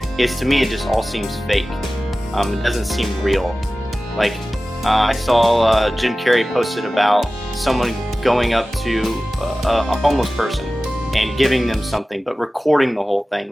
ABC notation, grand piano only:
X:1
M:4/4
L:1/16
Q:"Swing 16ths" 1/4=100
K:Fdor
V:1 name="Grand piano"
[A,EFc]2 z [A,EFc]2 [A,EFc]2 z [A,EFc]2 z [A,EFB]2 z [A,EFB]2- | [A,EFB]2 z [A,EFc]2 [A,EFc]2 z [A,EFB]2 z [A,EFB]2 z [=A,CFc]2- | [=A,CFc]2 z [A,CFc]2 [A,CFc]2 z [A,CFc]2 z [A,CF=A]2 z [A,CFc]2 | [A,c]2 z [A,FGc] [A,Feg]6- [A,Feg] z4 z |
[G,DEc]2 [G,CEc]3 z [E,G,Dc]6- [E,G,Dc] z3 |]
V:2 name="Grand piano" clef=bass
z12 z2 B,,2- | B,,4 z12 | z16 | z16 |
C,6 z8 z2 |]